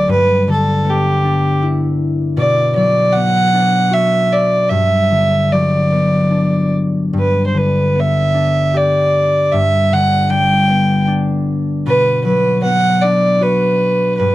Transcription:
0.00 0.13 D2 soft
0.00 0.13 D3 soft
0.00 0.13 F#3 soft
0.00 2.60 A3 soft
0.00 0.21 C4 soft
0.08 2.43 G2 medium
0.08 0.46 B4 medium
0.48 2.43 D3 soft
0.52 0.92 A4 medium
0.85 3.14 B3 soft
0.90 1.64 G4 medium
1.25 3.53 D4 soft
1.62 4.24 E4 soft
2.37 4.77 B2 medium
2.37 2.73 D5 medium
2.76 4.77 F#3 soft
2.76 3.14 D5 medium
3.13 5.92 B3 soft
3.13 3.95 F#5 medium
3.54 6.30 D4 soft
3.91 4.77 F#4 medium
3.91 4.34 E5 medium
4.33 4.71 D5 medium
4.70 7.12 G2 medium
4.70 5.54 E5 medium
5.11 7.19 D3 soft
5.52 7.19 F#3 soft
5.52 6.74 D5 medium
5.92 7.95 B3 soft
6.31 8.33 D4 soft
7.13 9.52 G2 soft
7.19 7.46 B4 medium
7.47 7.59 C5 soft
7.54 9.58 D3 soft
7.54 8.01 B4 medium
7.95 10.69 B3 soft
8.00 8.78 E5 medium
8.34 11.07 D4 soft
8.74 11.09 G4 soft
8.74 9.54 D5 medium
9.52 11.91 G2 medium
9.52 9.95 E5 medium
9.92 11.91 D3 soft
9.92 10.31 F#5 medium
10.30 11.91 G3 soft
10.30 11.08 G5 medium
10.70 12.63 B3 soft
11.07 13.04 D4 soft
11.86 14.26 B2 medium
11.86 12.23 B4 medium
12.25 14.26 F#3 soft
12.25 12.61 B4 medium
12.63 14.34 B3 medium
12.63 13.03 F#5 medium
13.02 14.34 D4 soft
13.02 13.43 D5 medium
13.41 14.25 F#4 soft
13.41 14.17 B4 medium
14.18 14.34 G2 medium
14.18 14.34 B4 medium

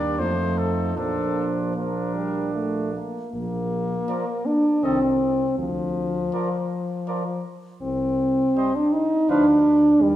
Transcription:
0.00 0.21 D#2 soft
0.00 0.21 G3 soft
0.00 0.21 A#3 soft
0.00 0.18 D4 soft
0.00 0.20 D5 medium
0.19 0.96 F2 soft
0.19 0.96 F3 soft
0.19 0.96 A3 soft
0.19 0.98 D#4 soft
0.19 0.59 C5 medium
0.58 0.97 A4 soft
0.96 2.96 A#1 soft
0.96 1.74 F3 soft
0.96 1.74 A#3 soft
0.96 1.75 D4 soft
0.96 1.47 A4 medium
1.76 2.13 F3 soft
1.76 2.98 A#3 soft
1.76 2.98 D4 soft
1.76 2.51 A#4 soft
2.15 2.54 G3 soft
2.54 2.93 A3 soft
2.93 3.32 A#3 soft
3.33 3.97 A#1 medium
3.33 4.47 A#3 medium
4.08 4.25 F3 soft
4.08 4.25 A#4 soft
4.08 4.24 D5 soft
4.46 4.85 D4 medium
4.83 5.46 C2 medium
4.83 4.99 D#3 soft
4.83 5.58 C4 medium
4.83 5.00 A4 soft
4.83 4.99 D#5 soft
5.58 6.21 D2 medium
5.58 7.41 F3 medium
6.33 6.49 F3 soft
6.33 6.49 A#4 soft
6.33 6.49 D5 soft
7.07 7.24 F3 soft
7.07 7.23 A#4 soft
7.07 7.23 D5 soft
7.82 8.43 C2 medium
7.82 8.77 C4 medium
8.56 8.72 G3 soft
8.56 8.72 C5 soft
8.56 8.73 D#5 soft
8.75 8.94 D4 medium
8.92 9.31 D#4 medium
9.29 9.89 D2 medium
9.29 9.45 F3 soft
9.29 10.03 D4 medium
9.29 9.45 B4 soft
9.29 9.46 F5 soft
10.02 10.15 D#2 medium
10.02 10.15 G3 medium

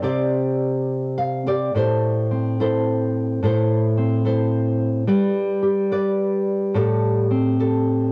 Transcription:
0.02 1.71 C3 medium
0.02 1.45 C4 medium
0.02 1.46 G4 medium
0.02 1.17 D5 medium
1.18 1.46 F5 medium
1.46 1.75 C4 soft
1.46 1.72 G4 medium
1.46 1.72 D5 medium
1.74 3.41 A2 medium
1.74 2.60 E4 soft
1.74 2.60 A4 soft
1.74 2.61 C5 medium
2.31 3.40 C4 soft
2.60 3.40 E4 soft
2.60 3.44 A4 soft
2.60 3.41 C5 medium
3.43 5.07 A2 medium
3.43 4.24 E4 medium
3.43 4.25 A4 medium
3.43 4.25 C5 medium
3.97 5.04 C4 medium
4.25 5.04 E4 soft
4.25 5.08 A4 soft
4.25 5.05 C5 soft
5.07 7.30 G3 medium
5.07 5.91 B4 medium
5.07 5.92 D5 medium
5.63 6.71 G4 medium
5.92 6.72 B4 soft
5.92 6.72 D5 medium
6.74 8.12 A2 medium
6.74 7.58 G4 medium
6.74 7.59 A4 medium
7.31 8.12 C4 medium
7.59 8.12 G4 soft
7.59 8.12 A4 medium

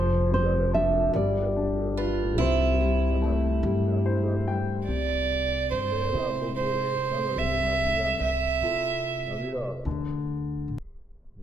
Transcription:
0.00 1.10 F1 loud
0.00 1.10 F3 medium
0.00 0.33 C5 medium
0.31 1.11 C4 medium
0.31 0.71 C5 medium
0.73 1.13 D4 medium
0.73 1.15 E5 medium
1.14 2.39 G1 medium
1.14 2.35 G3 medium
1.14 2.40 D5 medium
1.56 2.36 D4 soft
1.97 2.76 F4 medium
1.97 2.37 B4 medium
2.38 3.59 C2 loud
2.38 4.84 C3 medium
2.38 4.37 E4 medium
2.38 4.02 C5 medium
2.81 3.63 G3 soft
3.22 4.84 A3 medium
3.63 4.84 G2 medium
3.63 4.46 G3 soft
4.06 4.86 E4 soft
4.06 4.44 C5 medium
4.47 4.87 G3 soft
4.47 4.86 G5 medium
4.87 5.67 C2 medium
4.87 7.34 C3 soft
4.87 5.67 D5 medium
5.70 6.10 G2 medium
5.70 6.50 C5 medium
6.13 7.34 C3 medium
6.13 7.34 C4 soft
6.13 7.34 E4 soft
6.13 7.34 C5 soft
6.56 7.40 C5 medium
7.36 8.16 C2 medium
7.36 9.82 C3 soft
7.36 8.20 E5 medium
8.19 8.58 C2 medium
8.19 9.41 E5 medium
8.61 9.82 C3 medium
8.61 9.83 E4 soft
8.61 9.83 F4 soft
8.61 9.83 A4 soft
9.85 10.64 D2 medium
9.85 10.78 D3 medium
10.68 10.78 A1 medium

